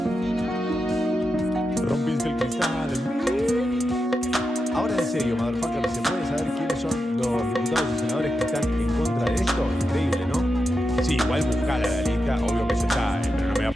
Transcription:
<<
  \new Staff \with { instrumentName = "String section" } { \time 4/4 \key bes \phrygian \tempo 4 = 140 <bes ees' ges' ees''>1 | r1 | r1 | r1 |
r1 | r1 | r1 | r1 | }
  \new Staff \with { instrumentName = "Clean electric guitar" } { \time 4/4 \key bes \phrygian bes4 ges'4 ees'4 ees'4 | bes4 f'4 des'4 des'4 | b4 fis'4 dis'4 dis'4 | bes4 f'4 des'4 des'4 |
bes4 ges'4 ees'4 ees'4 | bes4 f'4 des'4 des'4 | b4 fis'4 dis'4 dis'4 | bes4 f'4 des'4 des'4 | }
  \new Staff \with { instrumentName = "Grand piano" } { \time 4/4 \key bes \phrygian ges8 bes8 ges8 ees'4 ges'8 ges8 ges''8 | r1 | r1 | r1 |
r1 | r1 | r1 | r1 | }
  \new Staff \with { instrumentName = "808-style bass" } { \clef bass \time 4/4 \key bes \phrygian r1 | r1 | r1 | r1 |
r1 | bes,,4 bes,8 bes,,16 bes,,8. f,16 f,4~ f,16 | b,,8. fis,16. b,,16. b,,16 b,,8 fis,16 b,,4. | bes,,4. bes,,16 bes,,8. bes,16 bes,,4~ bes,,16 | }
  \new DrumStaff \with { instrumentName = "Drums" } \drummode { \time 4/4 r4 r4 r4 r4 | hh4 hh8 ss16 hh16 <hc hh>8. hh16 r8 <hh ss>8 | hh8. hh16 r8 ss16 hh16 hc8 hh16 hh16 r8 <hho ss>8 | hh4 hh8 ss16 hh16 <hc hh>8. hh16 r8 <hh ss>8 |
hh8. hh16 r8 ss16 hh16 hc8 hh16 hh16 \tuplet 3/2 { r16 r16 r16 <hh ss>16 hh16 hh16 } | hh4 hh8 ss16 hh16 <hc hh>8. hh16 r8 <hh ss>8 | hh8. hh16 r8 ss16 hh16 hc8 hh16 hh16 r8 <hho ss>8 | hh4 hh8 ss16 hh16 <hc hh>8. hh16 r8 <hh ss>8 | }
>>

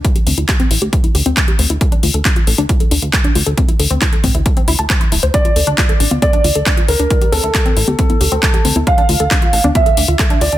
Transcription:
<<
  \new Staff \with { instrumentName = "Grand piano" } { \time 4/4 \key d \minor \tempo 4 = 136 r1 | r1 | r1 | d''2 d''4. bes'8~ |
bes'8 a'2.~ a'8 | f''2 e''4. d''8 | }
  \new Staff \with { instrumentName = "Synth arpeggio sound" } { \time 4/4 \key d \minor e'16 g'16 c'16 e'16 g'16 c'16 e'16 g'16 c'16 e'16 g'16 c'16 e'16 g'16 c'16 e'16 | a'16 d'16 f'16 a'16 d'16 f'16 a'16 d'16 f'16 a'16 d'16 f'16 a'16 d'16 f'16 a'16 | c'16 e'16 a'16 c'16 e'16 a'16 c'16 e'16 a'16 c'16 e'16 a''16 c''16 c'''16 e'16 c''16 | d'16 f'16 a'16 d'16 f'16 a'16 d'16 f'16 a'16 d'16 f'16 a'16 d'16 f'16 a'16 d'16 |
e'16 g'16 c'16 e'16 g'16 c'16 e'16 g'16 c'16 e'16 g'16 c'16 e'16 g'16 c'16 e'16 | a'16 d'16 f'16 a'16 d'16 f'16 a'16 d'16 f'16 a'16 d'16 f'16 a'16 d'16 f'16 a'16 | }
  \new Staff \with { instrumentName = "Analog synth bass" } { \clef bass \time 4/4 \key d \minor r8 d,16 d,16 r8 a,,16 d,16 r8 d,16 d,16 r8 d,16 d,16 | r8 d,16 d,16 r8 a,,16 d,16 r8 d,16 d,16 r8 d,16 d,16 | r8 d,16 d,16 r8 a,,16 d,16 r8 d,16 d,16 r8 d,,16 d,16 | r8 d,16 d,16 r8 a,,16 d,16 r8 d,16 d,16 r8 d,16 d,16 |
r8 d,16 d,16 r8 a,,16 d,16 r8 d,16 d,16 r8 d,16 d,16 | r8 d,16 d,16 r8 a,,16 d,16 r8 d,16 d,16 r8 d,16 d,16 | }
  \new DrumStaff \with { instrumentName = "Drums" } \drummode { \time 4/4 <hh bd>16 hh16 hho16 hh16 <hc hh bd>16 hh16 hho16 hh16 <hh bd>16 hh16 hho16 hh16 <hc hh bd>16 hh16 hho16 hh16 | <hh bd>16 hh16 hho16 hh16 <hc hh bd>16 hh16 hho16 hh16 <hh bd>16 hh16 hho16 hh16 <hc hh bd>16 hh16 hho16 hh16 | <hh bd>16 hh16 hho16 hh16 <hc hh bd>16 hh16 <hho bd>16 hh16 <hh bd>16 hh16 hho16 hh16 <hc hh bd>16 hh16 hho16 hh16 | <hh bd>16 hh16 hho16 hh16 <hc hh bd>16 hh16 hho16 <cgho hh>16 <cgho hh bd>16 hh16 hho16 hh16 <hc hh bd>16 hh16 hho16 hh16 |
<hh bd>16 hh16 hho16 hh16 <hc hh bd>16 hh16 hho16 <cgho hh>16 <hh bd>16 <cgho hh>16 hho16 hh16 <hc hh bd>16 hh16 hho16 <cgho hh>16 | <hh bd>16 hh16 hho16 hh16 <hc hh bd>16 hh16 hho16 cgho16 <cgho hh bd>16 hh16 hho16 hh16 <hc hh bd>16 hh16 hho16 hh16 | }
>>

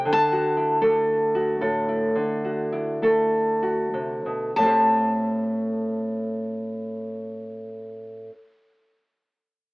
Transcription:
<<
  \new Staff \with { instrumentName = "Steel-string acoustic guitar" } { \time 4/4 \key a \dorian \tempo 4 = 46 a''2.~ a''8 r8 | a''1 | }
  \new Staff \with { instrumentName = "Nylon-string guitar" } { \time 4/4 \key a \dorian << { r16 fis'16 e'16 a'8 fis'16 a'16 e'8 fis'16 e'16 a'8 fis'8. | <a c' g' c''>1 | } \\ { d8. a8. a,8 d8. a8. c16 b,16 | a,1 | } >> }
>>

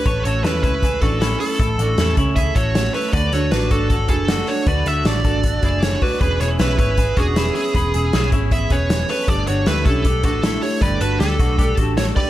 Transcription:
<<
  \new Staff \with { instrumentName = "Lead electric guitar" } { \time 4/4 \key e \mixolydian \tempo 4 = 156 b'8 cis''8 b'8 b'4 a'4 a'8~ | a'4. r8 e''8 cis''4 b'8 | d''8 cis''8 b'8 a'4 a'4 cis''8 | d''8 e''8 d''4. d''8 cis''8 b'8 |
b'8 cis''8 b'8 b'4 gis'4 gis'8~ | gis'4. r8 e''8 cis''4 b'8 | d''8 cis''8 b'8 a'4 a'4 cis''8 | d''8 b'8 a'4. r8 cis''8 d''8 | }
  \new Staff \with { instrumentName = "Clean electric guitar" } { \time 4/4 \key e \mixolydian <a' cis''>8 <fis' a'>8 <cis' e'>8 <cis' e'>8 <e' gis'>8 <d' fis'>8 <cis' e'>4 | <e' a'>8 <d' fis'>8 <cis' e'>8 <cis' e'>8 <e' gis'>8 <fis' a'>4 <a' cis''>8 | <fis' b'>8 <fis' a'>8 <d' fis'>8 <d' fis'>8 <fis' a'>8 <e' gis'>8 <d' fis'>4 | <fis' b'>8 <fis' a'>8 <d' fis'>8 <fis' a'>8 <fis' a'>8 <e' gis'>4 <d' fis'>8 |
<gis' b'>8 <e' gis'>8 <cis' e'>8 <cis' e'>8 <e' gis'>8 <d' fis'>8 <cis' e'>4 | <gis' b'>8 <e' gis'>8 <cis' e'>8 <cis' e'>8 <e' gis'>8 <gis' b'>4 <a' cis''>8 | <d' a'>8 <d' fis'>8 <a e'>8 <cis' e'>8 <d' g'>8 <d' fis'>8 <a e'>4 | <g' b'>8 <fis' a'>8 <d' g'>8 <d' fis'>8 <d' g'>8 <fis' a'>4 <g' b'>8 | }
  \new Staff \with { instrumentName = "Steel-string acoustic guitar" } { \time 4/4 \key e \mixolydian <a, e a cis' e'>8 <a cis' e'>8 <a, e a cis' e'>8 <a cis' e'>8 <e a cis' e'>8 <a cis' e'>8 <a, e a cis' e'>8 <a cis' e'>8 | <a, e a cis' e'>8 <a cis' e'>8 <a, e a cis' e'>8 <a cis' e'>8 <e a cis' e'>8 <a cis' e'>8 <a, e a cis' e'>8 <a cis' e'>8 | <d a d' fis'>8 <a d' fis'>8 <d a d' fis'>8 <a d' fis'>8 <d a d' fis'>8 <a d' fis'>8 <d a d' fis'>8 <a d' fis'>8 | <d a d' fis'>8 <a d' fis'>8 <d a d' fis'>8 <a d' fis'>8 <d a d' fis'>8 <a d' fis'>8 <d a d' fis'>8 <a d' fis'>8 |
<e b cis' gis'>8 <b cis' gis'>8 <e b cis' gis'>8 <b cis' gis'>8 <e b cis' gis'>8 <b cis' gis'>8 <e b cis' gis'>8 <b cis' gis'>8 | <e b cis' gis'>8 <b cis' gis'>8 <e b cis' gis'>8 <b cis' gis'>8 <e b cis' gis'>8 <b cis' gis'>8 <e b cis' gis'>8 <b cis' gis'>8 | <g a d' g'>8 <a d' g'>8 <g a d' g'>8 <a d' g'>8 <g a d' g'>8 <a d' g'>8 <g a d' g'>8 <a d' g'>8 | <g a d' g'>8 <a d' g'>8 <g a d' g'>8 <a d' g'>8 <g a d' g'>8 <a d' g'>8 <g a d' g'>8 <a d' g'>8 | }
  \new Staff \with { instrumentName = "Picked electric bass" } { \clef bass \time 4/4 \key e \mixolydian a,,8 a,,8 e,8 cis,4 a,,4 r8 | a,,8 a,,8 e,8 cis,4 a,,4 r8 | d,8 d,8 a,,8 gis,,4 fis,,4 r8 | d,8 d,8 a,,8 gis,,4 fis,,4 r8 |
e,,8 e,,8 b,,8 gis,,4 e,,4 r8 | e,,8 e,,8 b,,8 gis,,4 e,,4 r8 | g,,8 g,,8 d,8 b,,4 a,,4 r8 | g,,8 g,,8 d,8 b,,4 a,,4 r8 | }
  \new DrumStaff \with { instrumentName = "Drums" } \drummode { \time 4/4 <hh bd>8 hh8 <hh sn>8 <hh bd>8 <hh bd>8 <hh bd>8 <hh sn>8 hho8 | <hh bd>8 hh8 <hh sn>8 <hh bd>8 <hh bd>8 <hh bd>8 <hh sn>8 hho8 | <hh bd>8 <hh sn>8 <hh sn>8 <hh bd>8 <hh bd>8 <hh bd>8 <hh sn>8 hho8 | <hh bd>8 <hh sn>8 <hh sn>8 <hh bd>8 <hh bd>8 <hh bd>8 <hh sn>8 <hho bd>8 |
<hh bd>8 <hh sn>8 <hh sn>8 <hh bd>8 <hh bd>8 <hh bd>8 <hh sn>8 hho8 | <hh bd>8 hh8 <hh sn>8 <hh bd>8 <hh bd>8 <hh bd>8 <hh sn>8 hho8 | <hh bd>8 hh8 <hh sn>8 <hh bd>8 <hh bd>8 <hh bd>8 <hh sn>8 hho8 | <hh bd>8 hh8 <hh sn>8 <hh bd>8 <hh bd>8 <hh bd>8 <hh sn>8 <hho bd>8 | }
>>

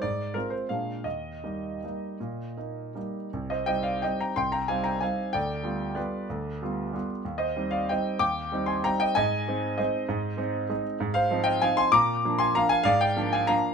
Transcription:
<<
  \new Staff \with { instrumentName = "Grand piano" } { \time 3/4 \key ees \major \tempo 4 = 188 d''4 bes'8 c''8 f''4 | ees''2.~ | ees''2~ ees''8 r8 | \key c \minor r8 <c'' ees''>8 <ees'' g''>8 <d'' f''>8 <ees'' g''>8 <g'' bes''>8 |
<g'' c'''>8 <g'' bes''>8 <f'' aes''>8 <g'' bes''>8 <f'' aes''>4 | <d'' g''>2 <b' d''>4~ | <b' d''>2~ <b' d''>8 r8 | r8 <c'' ees''>4 <d'' f''>8 <ees'' g''>4 |
<g'' d'''>4. <aes'' c'''>8 <g'' bes''>8 <ees'' g''>8 | <ees'' aes''>2 <c'' ees''>4~ | <c'' ees''>2~ <c'' ees''>8 r8 | \key bes \mixolydian r8 <c'' f''>4 <ees'' g''>8 <f'' aes''>8 <aes'' c'''>8 |
<bes'' d'''>4. <aes'' c'''>8 <f'' bes''>8 <f'' aes''>8 | <d'' f''>8 <d'' g''>4 <f'' aes''>8 <f'' bes''>4 | }
  \new Staff \with { instrumentName = "Grand piano" } { \time 3/4 \key ees \major aes,4 <aes c' f'>4 <bes, aes bes d'>4 | ees,4 <g bes ees'>4 <g bes ees'>4 | bes,4 <bes ees'>4 <g bes ees'>4 | \key c \minor c,4 <g c' ees'>4 <g c' ees'>4 |
c,4 <g c' ees'>4 <g c' ees'>4 | d,4 <g b f'>4 <g b f'>4 | d,4 <g b f'>4 <g b f'>4 | ees,4 <g c' ees'>4 <g c' ees'>4 |
ees,4 <g c' ees'>4 <g c' ees'>4 | aes,4 <aes c' ees'>4 <aes c' ees'>4 | aes,4 <aes c' ees'>4 <aes c' ees'>4 | \key bes \mixolydian aes,4 <f c' ees'>4 <f c' ees'>4 |
bes,4 <f bes d'>4 <f bes d'>4 | aes,4 <f bes d'>4 <f bes d'>4 | }
>>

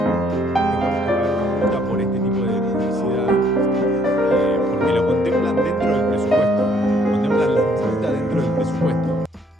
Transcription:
\new Staff \with { instrumentName = "Upright piano" } { \time 3/4 \key c \minor \tempo 4 = 118 << { c''4 g''8 f''8 d''4 | c''2~ c''8 r8 | g'4. d''16 bes'16 c''4 | bes'4 c''8 c''8 f''4 |
ees''4. aes'8 bes'8 c''8~ | c''4 r2 | } \\ { f,8 c8 aes8 c'8 f'8 aes8 | c,8 g,8 g8 bes8 ees'8 g8 | c,8 <c' d'>8 <g c' d'>8 <c' d'>8 <g c' d'>8 <c' d'>8 | f,8 c'8 <aes c'>8 c'8 <aes c'>8 c'8 |
aes,8 c'8 <aes c'>8 c'8 <aes c'>8 c'8 | a,8 c'8 <e c'>8 c'8 <e c'>8 c'8 | } >> }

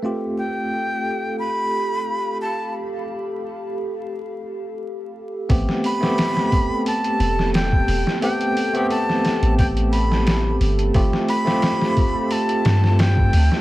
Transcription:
<<
  \new Staff \with { instrumentName = "Flute" } { \time 4/4 \key a \minor \tempo 4 = 88 r8 g''4. b''4. a''8 | r1 | r8 b''4. a''4 g''4 | g''4 a''4 g''8 b''4 r8 |
r8 b''4. a''4 g''4 | }
  \new Staff \with { instrumentName = "Ambient pad" } { \time 4/4 \key a \minor << { f''1~ | f''1 | a''1~ | a''1~ |
a''1 | } \\ { <g' a'>1~ | <g' a'>1 | <g' a'>1~ | <g' a'>1 |
<a f'>1 | } >> }
  \new Staff \with { instrumentName = "Synth drone" } { \time 4/4 \key a \minor r1 | r1 | <a a'>1~ | <a a'>1~ |
<a a'>1 | }
  \new Staff \with { instrumentName = "Tine electric piano" } { \time 4/4 \key a \minor <a c' f' g'>1 | r1 | <a b c' g'>8. <a b c' g'>2.~ <a b c' g'>16 | <a b c' g'>8. <a b c' g'>2.~ <a b c' g'>16 |
<a c' f' g'>8. <a c' f' g'>2.~ <a c' f' g'>16 | }
  \new Staff \with { instrumentName = "808-style bass" } { \clef bass \time 4/4 \key a \minor r1 | r1 | a,,16 r2 r16 e,,4 e,,16 r16 | r4. r16 a,,4.~ a,,16 g,,8 |
g,,16 r2 r16 g,4 d,16 r16 | }
  \new DrumStaff \with { instrumentName = "Drums" } \drummode { \time 4/4 r4 r4 r4 r4 | r4 r4 r4 r4 | <hho bd>16 sn16 hho16 sn16 <hho sn>16 sn16 <hho bd>8 hho16 hh16 hho16 sn16 <hho sn>16 bd16 hho16 sn16 | hho16 hh16 hho16 hh16 hho16 sn16 <hho sn>16 hh16 <hho bd>16 hh16 hho16 sn16 <hho sn>8 hho16 hh16 |
<hho bd>16 sn16 hho16 sn16 <hho sn>16 sn16 <hho bd>8 hho16 hh16 <hho sn>16 sn16 <hho sn>16 bd16 hho16 sn16 | }
>>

